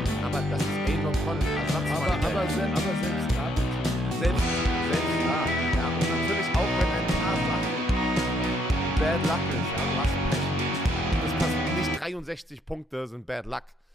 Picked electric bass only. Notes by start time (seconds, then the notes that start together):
0.06 G1
0.87 G1
1.14 G1
1.41 D2
2.09 G1
2.22 D#2
3.03 D#2
3.30 B1
3.57 B1
4.25 B1
4.38 E2
4.65 E2
5.46 E2
5.73 E2
6.55 B1
6.82 A1
7.89 B1
8.70 F#1
8.97 F#1
9.77 F#1
10.04 F#1
10.85 E1
11.12 D#2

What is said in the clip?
Aber das ist Aiden O'Connell, Ersatz Aber, aber, se aber selbst da willst du nicht. selbst, 60. selbst da, ja. Und natürlich auch, wenn ein paar Sachen Bad Luck ist, ja, und du hast Pech, das passt nicht 63 Punkte sind Bad Luck.